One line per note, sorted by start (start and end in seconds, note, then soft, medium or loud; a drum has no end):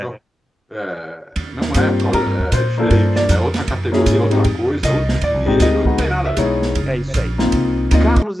1.36 1.74 D#2 medium
1.36 kick soft
1.36 ride soft
1.61 snare soft
1.74 2.12 G2 medium
1.74 2.33 A#3 soft
1.74 2.34 C4 soft
1.74 2.34 F4 soft
1.74 2.35 G4 medium
1.74 2.12 C5 medium
1.74 kick soft
1.74 hi-hat pedal medium
1.74 ride medium
2.00 ride soft
2.13 2.26 G#2 medium
2.13 2.50 A#4 medium
2.13 kick soft
2.13 ride soft
2.26 2.39 G2 soft
2.39 2.51 D#2 medium
2.52 2.89 A#2 medium
2.52 3.12 C5 medium
2.52 kick soft
2.52 hi-hat pedal soft
2.52 ride medium
2.78 3.27 A#3 medium
2.78 3.27 D4 medium
2.78 3.27 F4 medium
2.78 3.28 A4 medium
2.90 3.28 G2 medium
2.90 kick soft
2.90 ride soft
3.16 3.29 D5 medium
3.16 snare soft
3.29 3.66 F2 medium
3.29 3.66 A#4 soft
3.29 kick soft
3.29 hi-hat pedal soft
3.29 ride medium
3.54 snare soft
3.54 ride soft
3.68 4.05 F#2 medium
3.68 kick soft
3.68 ride soft
3.92 4.28 A#3 medium
3.92 4.29 C#4 medium
3.92 4.29 E4 medium
3.92 4.29 G#4 medium
3.92 snare soft
4.06 4.43 G#2 medium
4.06 kick soft
4.06 hi-hat pedal soft
4.06 ride medium
4.30 4.43 G#3 medium
4.30 4.43 C4 medium
4.30 4.44 D#4 medium
4.30 4.44 G4 medium
4.30 ride soft
4.44 4.82 F2 medium
4.44 kick soft
4.44 ride soft
4.83 5.21 C2 medium
4.83 5.20 D#5 medium
4.83 kick soft
4.83 hi-hat pedal medium
4.83 ride medium
5.09 snare soft
5.21 5.34 D#2 medium
5.21 5.59 D5 medium
5.21 kick soft
5.21 ride soft
5.34 5.46 C2 soft
5.46 5.59 G#1 medium
5.46 5.82 G#3 medium
5.46 5.83 C4 medium
5.46 5.83 D#4 medium
5.46 5.83 G4 medium
5.60 5.97 D2 medium
5.60 6.21 D#5 medium
5.60 kick soft
5.60 snare soft
5.60 hi-hat pedal soft
5.60 ride medium
5.84 5.97 G#3 medium
5.84 5.98 B3 soft
5.84 5.98 D#4 soft
5.84 5.98 F#4 medium
5.84 kick soft
5.98 6.36 C#2 medium
5.98 kick soft
5.98 ride medium
6.26 6.38 E5 medium
6.37 6.75 B1 medium
6.37 6.76 G#3 soft
6.37 6.76 B3 soft
6.37 6.76 D#4 soft
6.37 6.77 E4 soft
6.37 6.74 C#5 medium
6.37 kick soft
6.37 hi-hat pedal soft
6.37 ride medium
6.62 snare soft
6.75 7.13 F#1 medium
6.75 kick soft
6.75 ride soft
7.14 7.52 A#1 medium
7.14 kick soft
7.14 hi-hat pedal soft
7.14 ride medium
7.38 7.88 A#3 medium
7.38 7.88 C4 medium
7.38 7.89 D#4 soft
7.38 7.89 F4 medium
7.38 snare soft
7.52 7.90 C2 medium
7.52 kick soft
7.52 ride medium
7.91 8.23 D2 medium
7.91 8.14 A#3 medium
7.91 8.14 C4 medium
7.91 8.15 D#4 medium
7.91 8.15 F4 medium
7.91 8.23 D#5 medium
7.91 kick soft
7.91 hi-hat pedal soft
7.91 ride medium
8.16 kick medium
8.16 ride soft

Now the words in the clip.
então, é, não é, é, é diferente, né? Outra categoria, outra coisa, outro dinheiro, não tem nada a ver. É isso aí. Carlos